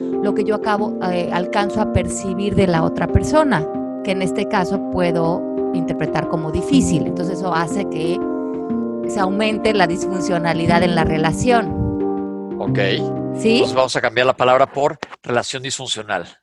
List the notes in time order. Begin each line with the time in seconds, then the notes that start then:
Already playing: C4 F4 A4
0.13 G4
0.29 C4
0.62 G4
0.78 A#3 F4 D5
1.11 F4
1.28 A#3
1.61 F4
1.77 A#3
2.10 F4
2.28 A#3
2.60 F4
2.76 C4 G4 D#5
3.09 G4
3.26 C4
3.59 G4
3.74 C4
4.08 G4
4.25 C4
4.59 G4
4.74 C4 G4 D#5
5.08 G4
5.25 D#4
5.58 G4
5.74 C4
6.07 F4
6.24 D#4
6.57 G4
6.72 F3 C4 F4 A4
7.06 F4
7.23 D#4
7.56 F4
7.71 C4
8.04 F4
8.21 D#4
8.54 F4
8.70 A#3 D5
9.04 F4
9.20 D4
9.53 F4
9.69 D4
10.02 F4
10.19 D4
10.53 F4
10.69 G3 A#3 D4 A#4
11.01 G4
11.18 D4
11.51 G4
11.66 D4
12.00 G4
12.17 D4
12.51 F4
12.67 C3 C4 G4 D#5
12.99 G4
13.16 D#4
13.50 G4
13.65 C4